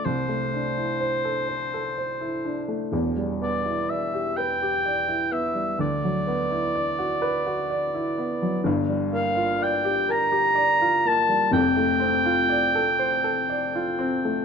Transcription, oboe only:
\new Staff \with { instrumentName = "Oboe" } { \time 6/8 \key c \major \tempo 4. = 42 c''2. | r8 d''8 e''8 g''4 e''8 | d''2. | r8 f''8 g''8 bes''4 a''8 |
g''2. | }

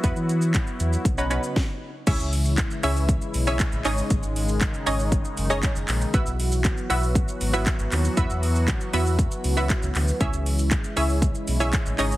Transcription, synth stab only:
\new Staff \with { instrumentName = "Synth stab" } { \time 4/4 \key cis \minor \tempo 4 = 118 <b e' fis' b'>4~ <b e' fis' b'>16 r4 <cis' dis' fis' b'>16 <cis' dis' fis' b'>8 r4 | <cis' e' gis' cis'' e''>4 r8 <cis' e' gis' cis'' e''>8. r8 <cis' e' gis' cis'' e''>8. <cis' dis' gis' cis'' dis''>8~ | <cis' dis' gis' cis'' dis''>4 r8 <cis' dis' gis' cis'' dis''>8. r8 <cis' dis' gis' cis'' dis''>8. r8 | <b e' fis' b' e''>4 r8 <b e' fis' b' e''>8. r8 <b e' fis' b' e''>8. r8 |
<b e' fis' b' e''>4 r8 <b e' fis' b' e''>8. r8 <b e' fis' b' e''>8. r8 | <cis' e' gis' cis'' e''>4 r8 <cis' e' gis' cis'' e''>8. r8 <cis' e' gis' cis'' e''>8. <cis' dis' gis' cis'' dis''>8 | }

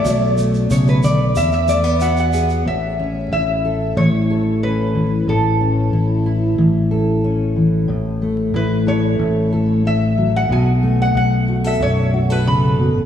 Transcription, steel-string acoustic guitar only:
\new Staff \with { instrumentName = "Steel-string acoustic guitar" } { \time 4/4 \key a \major \tempo 4 = 92 << { <fis a a'>8 a4. r8 a16 b16 fis'8 gis'8 | r8 cis'8 e'8 a'4 a'8 cis'4 | r8 cis'8 e'8 e'4 a'8 cis'4 | r8 a8 e'8 a'4 a'8 a4~ |
a8 a4 fis'16 a'8. fis'16 a'4~ a'16 | } \\ { b,4 cis8 d8 e,2 | a,2 e4. e8 | a,2 e4. e8 | a,2 a,4. fis8 |
b,2 fis,4 cis8 b,8 | } >> }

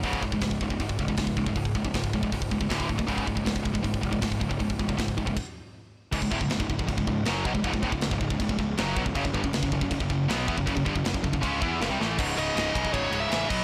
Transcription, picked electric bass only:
\new Staff \with { instrumentName = "Picked electric bass" } { \clef bass \time 4/4 \key cis \minor \tempo 4 = 158 cis,,8 cis,,8 cis,,8 cis,,8 gis,,8 e,,8 cis,,8 cis,,8 | cis,,8 cis,,8 cis,,8 cis,,8 cis,,8 cis,,8 d,,8 d,,8 | cis,,8 cis,,8 cis,,8 cis,,8 gis,,8 e,,8 cis,,8 cis,,8 | cis,,8 cis,,8 cis,,8 cis,,8 r2 |
cis,,16 cis,,16 d,,16 cis,,16 cis,,16 cis,,16 cis,,16 cis,,16 cis,,16 cis,,16 cis,,8 fis,,8 b,,16 cis,,16 | cis,,16 cis,,16 d,,16 cis,,16 cis,,16 cis,,16 cis,,16 cis,,16 cis,,16 cis,,16 cis,,8 fis,,8 b,,16 cis,,16 | fis,,16 fis,,16 g,,16 fis,,16 fis,,16 fis,,16 fis,,16 fis,,16 fis,,16 fis,,16 fis,,8 b,,8 e,16 fis,,16 | fis,,16 fis,,16 g,,16 fis,,16 fis,,16 fis,,16 fis,,16 fis,,16 cis,8 e,8 fis,,16 bis,,16 a,,8 |
cis,,8 cis,,8 cis,,8 b,,8 gis,,8 cis,,8 a,,8 b,,8 | }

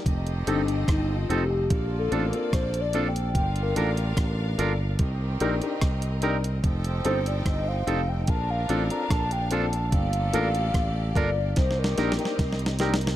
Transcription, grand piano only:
\new Staff \with { instrumentName = "Grand piano" } { \time 4/4 \key bes \major \tempo 4 = 73 r8 <c' ees' g' a'>16 r8. <c' ees' g' a'>16 r8. <c' d' f' a'>16 <c' d' f' a'>16 r8 <c' d' f' a'>16 r16 | r8 <bes d' f' a'>16 r8. <bes d' f' a'>16 r8. <d' ees' g' bes'>16 <d' ees' g' bes'>16 r8 <d' ees' g' bes'>16 r16 | r8 <c' ees' g' a'>16 r8. <c' ees' g' a'>16 r8. <c' d' f' a'>16 <c' d' f' a'>16 r8 <c' d' f' a'>16 r16 | r8 <bes d' f' a'>16 r8. <bes d' f' a'>16 r8. <bes d' ees' g'>16 <bes d' ees' g'>16 r8 <bes d' ees' g'>16 r16 | }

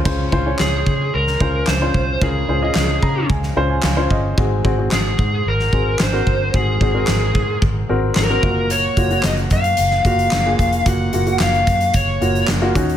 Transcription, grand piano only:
\new Staff \with { instrumentName = "Grand piano" } { \time 4/4 \key des \major \tempo 4 = 111 << { des4. r2 r8 | des4. bes''8 aes''8. aes''16 f''8 ees''8 | aes,4. r2 r8 | aes,4. r2 r8 |
r1 | r2. r8 ees8 | } \\ { <des' f' c''>8 <des' f' c''>16 <des' f' des''>4. r16 <des' f' c''>8. <des' f' c''>8. | <des' f' bes'>8 <des' f' c''>16 <des' f' ees''>4. r16 <des' f' c''>8. <des' f' c''>8. | <c' ges' aes'>8 <c' ges' aes'>16 <c' ges' aes'>4. r16 <c' ges' aes'>8. <c' ges' bes'>8. | <c' ges' aes'>8 <c' ges' aes'>16 <c' ges' bes'>4. r16 <c' ges' bes'>8. <c' ges' bes'>16 <bes f' ges'>8~ |
<bes f' ges'>16 r16 <bes f' ges'>16 <bes f' ges'>4. r16 <bes f' ges'>8. <bes f' aes'>8. | <bes f' ges'>8 <bes f' ges'>16 <bes f' ges'>4. r16 <bes f' ges'>8. <bes f' ges'>16 <des' ees' ges'>8 | } >> }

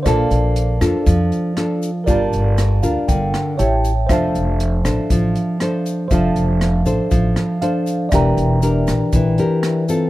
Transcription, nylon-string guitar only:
\new Staff \with { instrumentName = "Nylon-string guitar" } { \time 4/4 \key d \minor \tempo 4 = 119 << { <d' f' a'>4. <d' f' a'>4. <d' f' a'>8 r8 | <d' f' bes'>4. <d' f' bes'>4. <e' g' cis''>8 r8 | <d' a' c''>4. <d' a' c''>4. <d' a' c''>4 | <d' a' c''>4. <d' a' c''>4. <d' a' c''>4 |
<d' g' bes'>4 <d' g' bes'>4. <d' g' bes'>4 <c' f' a'>8 | } \\ { bes2 f2 | g2 d4 r4 | f2 f2 | f2 f2 |
e2 e2 | } >> }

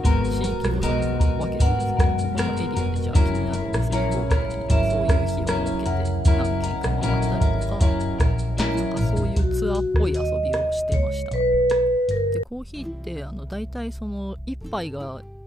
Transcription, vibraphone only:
\new Staff \with { instrumentName = "Vibraphone" } { \time 4/4 \key b \major \tempo 4 = 77 r4 dis''4 fis''2 | r4 cis''4 e''4. fis''8~ | fis''2.~ fis''8 r8 | fis'4 dis''4 cis''8 b'4 ais'8 | }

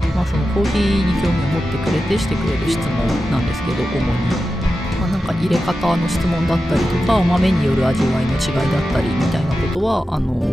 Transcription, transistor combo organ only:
\new Staff \with { instrumentName = "Transistor combo organ" } { \time 4/4 \key a \major \tempo 4 = 98 <e' a' cis''>4 <d' a' d''>4 <e' b' e''>4 <e' a' cis''>4~ | <e' a' cis''>4. <d' a' d''>4 <e' a' cis''>4.~ | <e' a' cis''>4 <d' a' d''>4 <e' b' e''>4 <e' a' cis''>4~ | <e' a' cis''>4. <d' a' d''>4 <e' a' cis''>4. | }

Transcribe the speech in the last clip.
まあそのコーヒーに興味を持ってくれてしてくれる質問なんですけど主に。まあ、なんか入れ方の質問だったりとか豆による味わいの違いだったりみたいなことはあの